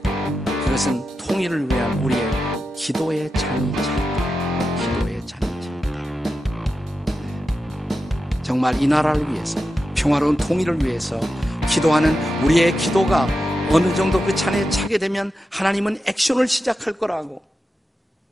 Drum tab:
HH |x-x-x-x-x-x-x-x-|x-x-x-x-x-x-x-x-|x-x-x-x-x-x-x---|x-x-x-x-x-x-x-x-|
TB |----x-------x---|----x-------x---|----x-------x---|----x-------x---|
SD |----o------oo---|----o-------o---|----o-------o-o-|----o-------o---|
FT |----------------|----------------|---------------o|----------------|
BD |o-----o---------|o-----o---------|o-----o-o-------|o---o---o-----o-|

HH |x-x-x-x-x-x-x-x-|x-x-x-x-x-x-x-x-|x-x-x-x-x-x-x-x-|x-x-x-x-x-x-x-x-|
TB |----x-------x---|----x-------x---|----x-------x---|----x-------x---|
SD |----o-------o---|----o-------o---|----o-------o---|----o-------o---|
FT |----------------|----------------|----------------|----------------|
BD |o---o---o-----o-|o---o---o-----o-|o---o---o-----o-|o---o---o-----o-|

HH |x-x-x-x-x-x-x-x-|
TB |----x-------x---|
SD |----o-------o---|
FT |----------------|
BD |o---o---o-----o-|